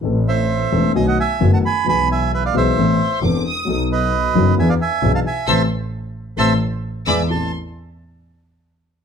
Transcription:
<<
  \new Staff \with { instrumentName = "Violin section" } { \time 4/4 \key a \minor \tempo 4 = 132 r1 | r2 r8 c'''8 d'''8 dis'''8~ | dis'''16 r2. r8. | <a'' c''' e'''>8 r4. <a'' c''' e'''>8 r4 <b'' d''' e'''>8 |
c'''8 r2. r8 | }
  \new Staff \with { instrumentName = "Bandoneon" } { \time 4/4 \key a \minor r8 <c'' e''>4. <dis'' gis''>16 <dis'' fis''>16 <e'' gis''>8. <fis'' a''>16 <gis'' b''>8 | <gis'' b''>8 <e'' gis''>8 <b' e''>16 <d'' f''>16 <c'' e''>4. r4 | r8 <b' dis''>4. <e'' gis''>16 <d'' f''>16 <e'' gis''>8. <f'' a''>16 <e'' gis''>8 | <c'' e'' a''>8 r4. <c'' e'' a''>8 r4 <d'' e'' gis''>8 |
a''8 r2. r8 | }
  \new Staff \with { instrumentName = "Grand piano" } { \clef bass \time 4/4 \key a \minor <a,, a, e a c' a'>4. <e,, e, e a c' a'>8 <b,, b, dis a b fis'>8 r8 <fis,, fis, dis a b fis'>8 r8 | <b,, b, e gis b gis'>4. <b,, b, e gis b gis'>8 <a,, a, e b c' a'>8 r8 <e,, e, e b c' a'>8 r8 | <b,, b, fis b dis' a'>4. <fis,, fis, fis b dis' a'>8 <e, e b d' gis'>8 r8 <b,, b, e b d' gis'>8 r8 | <c e a>8 r4. <c e a>8 r4 <e gis b>8 |
<a,, c' e' a'>8 r2. r8 | }
  \new Staff \with { instrumentName = "Double bass" } { \clef bass \time 4/4 \key a \minor a,,4. e,,8 b,,8 r8 fis,,8 r8 | b,,4. b,,8 a,,8 r8 e,,8 r8 | b,,4. fis,,8 e,8 r8 b,,8 r8 | a,,8 r4. a,,8 r4 e,8 |
a,,8 r2. r8 | }
>>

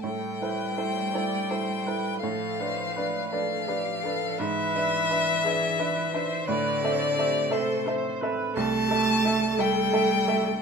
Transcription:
<<
  \new Staff \with { instrumentName = "Violin" } { \time 6/8 \key a \minor \tempo 4. = 57 g''2. | f''4. f''4. | e''2. | d''4. c''8 r4 |
\key a \dorian a''4. g''4. | }
  \new Staff \with { instrumentName = "Viola" } { \time 6/8 \key a \minor a'8 b'8 c''8 d''8 c''8 b'8 | a'8 c''8 b'8 a'8 g'8 a'8 | b'4. gis'8 b'8 c''8 | b'8 a'8 g'8 a'8 c''8 b'8 |
\key a \dorian a'8 g'8 a'2 | }
  \new Staff \with { instrumentName = "Grand piano" } { \time 6/8 \key a \minor a,8 <e' a' c''>8 <e' a' c''>8 <e' a' c''>8 <e' a' c''>8 <e' a' c''>8 | a,8 <d' b' d''>8 <d' b' d''>8 <d' b' d''>8 <d' b' d''>8 <d' b' d''>8 | gis,8 <d' b' e''>8 <d' b' e''>8 <d' b' e''>8 <d' b' e''>8 <d' b' e''>8 | a,8 <c' a' e''>8 <c' a' e''>8 <c' a' e''>8 <c' a' e''>8 <c' a' e''>8 |
\key a \dorian c,8 <a a' e''>8 <a a' e''>8 <a a' e''>8 <a a' e''>8 <a a' e''>8 | }
  \new Staff \with { instrumentName = "Cello" } { \clef bass \time 6/8 \key a \minor g2. | f4. f4. | e2. | d4. c8 r4 |
\key a \dorian a4. g4. | }
>>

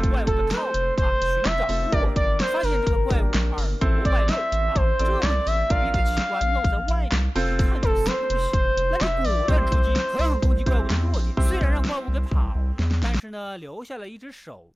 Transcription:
<<
  \new Staff \with { instrumentName = "Analog synth lead" } { \time 4/4 \key c \mixolydian \tempo 4 = 127 r8 a'8 c''4 c''4 e''4 | d''8 d''8 c''8 bes'4 r4. | r8 d''8 e''4 c''4 d''8 e''8 | f''8 f''2. r8 |
r8 a'8 c''4 c''4 e''8 d''8 | c''2. r4 | r1 | }
  \new Staff \with { instrumentName = "Grand piano" } { \time 4/4 \key c \mixolydian <a c' f' a'>2.~ <a c' f' a'>8 <a c' f' a'>8 | <bes d' g' bes'>2~ <bes d' g' bes'>8 <bes d' g' bes'>4. | <c' e' a' c''>2~ <c' e' a' c''>8 <c' e' a' d''>4. | <d' f' bes' d''>2.~ <d' f' bes' d''>8 <c' f' a' c''>8~ |
<c' f' a' c''>2.~ <c' f' a' c''>8 r8 | <c' e' g' c''>2~ <c' e' g' c''>8 <c' e' g' c''>4. | <c' e' g' c''>1 | }
  \new Staff \with { instrumentName = "Analog synth bass" } { \clef bass \time 4/4 \key c \mixolydian f,,8 f,,8. r16 f,,8 f,,8 f,,8 f,,8 f,,8 | g,,8 g,,8. r16 g,,8 g,,8 g,,8 bes,,8 g,,8 | a,,8 a,,8. r16 a,,8 a,,8 a,,8 c,8 a,,8 | bes,,8 bes,,8. r16 bes,,8 bes,,8 bes,,8 c,8 f,,8~ |
f,,8 f,,8. r16 f,,8 f,,8 f,,8 f,,8 bes,,8 | c,8 c,8. r16 c,8 c,8 c,8 e,8 bes,,8 | c,8 c,8. r16 c,8 c,8 c,8 e,8 bes,,8 | }
  \new DrumStaff \with { instrumentName = "Drums" } \drummode { \time 4/4 <hh bd>8 <hh bd>8 <hh sn>8 hh8 <hh bd>8 hh8 <hc hh sn>8 hho8 | <hh bd>8 <hh bd>8 <hh sn>8 hho8 <hh bd>8 <hh bd>8 <hc hh sn>8 hho8 | <hh bd>8 <hh bd>8 <hh sn>8 hh8 <hh bd>8 hh8 <hc hh sn>8 hho8 | <hh bd>8 <hh bd>8 <hh sn>8 hh8 <hh bd>8 hh8 <hc hh sn>8 hho8 |
<hh bd>8 <hh bd>8 <hh sn>8 hh8 <hh bd>8 hh8 <hc hh sn>8 hho8 | <hh bd>8 <hh bd>8 <hh sn>8 hho8 <hh bd>8 <hh bd>8 <hc hh sn>8 hho8 | bd8 bd8 sn4 bd4 sn16 sn16 sn16 sn16 | }
>>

